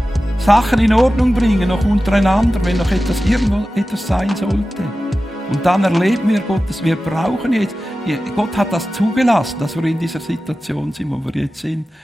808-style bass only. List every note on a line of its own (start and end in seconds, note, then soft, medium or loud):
0.00 0.15 E1 loud
0.16 0.75 G#1 loud
0.78 1.17 B1 loud
1.19 1.79 G#1 loud
1.81 2.41 G#1 loud
2.43 2.83 G#1 loud
2.85 3.24 G#1 loud
3.26 3.46 G#1 loud